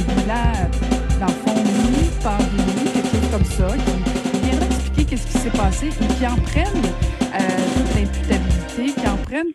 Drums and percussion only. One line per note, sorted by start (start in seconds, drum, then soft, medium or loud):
0.08 snare medium
0.17 snare loud
0.17 closed hi-hat medium
0.26 snare medium
0.36 closed hi-hat medium
0.44 kick loud
0.54 closed hi-hat medium
0.63 kick medium
0.73 closed hi-hat medium
0.81 snare medium
0.91 snare loud
0.91 closed hi-hat medium
1.09 kick medium
1.09 closed hi-hat medium
1.28 snare loud
1.28 closed hi-hat medium
1.47 snare loud
1.47 closed hi-hat medium
1.56 snare loud
1.56 closed hi-hat medium
1.65 snare loud
1.65 closed hi-hat medium
1.68 snare medium
1.68 closed hi-hat medium
1.74 snare medium
1.74 closed hi-hat medium
1.79 snare medium
1.79 closed hi-hat medium
1.83 snare loud
1.83 closed hi-hat medium
1.93 snare medium
1.93 closed hi-hat medium
1.97 snare medium
1.97 closed hi-hat medium
2.01 kick loud
2.01 closed hi-hat medium
2.12 closed hi-hat soft
2.21 closed hi-hat medium
2.30 closed hi-hat soft
2.39 snare loud
2.39 closed hi-hat medium
2.49 snare soft
2.58 snare loud
2.58 closed hi-hat medium
2.67 snare loud
2.67 closed hi-hat medium
2.76 snare loud
2.76 closed hi-hat medium
2.85 snare loud
2.85 closed hi-hat medium
2.94 snare loud
2.94 closed hi-hat medium
3.04 snare loud
3.04 closed hi-hat medium
3.13 snare medium
3.13 closed hi-hat medium
3.22 snare loud
3.22 closed hi-hat medium
3.31 closed hi-hat medium
3.41 kick medium
3.51 closed hi-hat medium
3.60 kick medium
3.69 closed hi-hat medium
3.78 snare medium
3.87 snare loud
3.87 closed hi-hat medium
4.06 snare loud
4.06 closed hi-hat medium
4.15 snare loud
4.15 closed hi-hat medium
4.24 snare loud
4.24 closed hi-hat medium
4.34 snare loud
4.34 closed hi-hat medium
4.43 snare loud
4.43 closed hi-hat medium
4.52 snare loud
4.52 closed hi-hat medium
4.61 snare loud
4.61 closed hi-hat medium
4.70 snare loud
4.70 closed hi-hat medium
4.79 closed hi-hat medium
4.98 kick loud
4.98 closed hi-hat medium
5.08 closed hi-hat soft
5.16 closed hi-hat medium
5.26 closed hi-hat soft
5.35 snare loud
5.35 closed hi-hat medium
5.45 snare soft
5.54 snare loud
5.54 closed hi-hat medium
5.64 kick loud
5.72 closed hi-hat medium
5.91 closed hi-hat medium
6.01 snare medium
6.09 snare loud
6.09 closed hi-hat medium
6.20 snare medium
6.29 closed hi-hat medium
6.38 kick loud
6.46 closed hi-hat medium
6.56 kick medium
6.65 closed hi-hat medium
6.74 snare medium
6.83 snare loud
6.83 closed hi-hat loud
7.02 kick medium
7.02 closed hi-hat medium
7.21 snare loud
7.21 closed hi-hat medium
7.39 snare loud
7.39 closed hi-hat medium
7.48 snare loud
7.48 closed hi-hat medium
7.57 snare loud
7.57 closed hi-hat medium
7.62 snare medium
7.62 closed hi-hat medium
7.67 snare medium
7.67 closed hi-hat medium
7.71 snare medium
7.71 closed hi-hat medium
7.76 snare loud
7.76 closed hi-hat medium
7.85 snare medium
7.85 closed hi-hat medium
7.90 snare medium
7.90 closed hi-hat medium
7.95 kick loud
7.95 closed hi-hat medium
8.05 closed hi-hat soft
8.13 closed hi-hat medium
8.23 closed hi-hat soft
8.32 snare loud
8.32 closed hi-hat medium
8.41 snare soft
8.50 kick loud
8.50 closed hi-hat medium
8.60 closed hi-hat soft
8.69 closed hi-hat medium
8.88 closed hi-hat medium
8.97 snare medium
9.06 snare loud
9.06 closed hi-hat medium
9.16 snare soft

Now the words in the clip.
bilan dans le fond mi-pandémie, quelque chose comme ça, qui il viendra expliquer qu'est-ce qui s'est passé et qui en prenne toute l'imputabilité, qui en prenne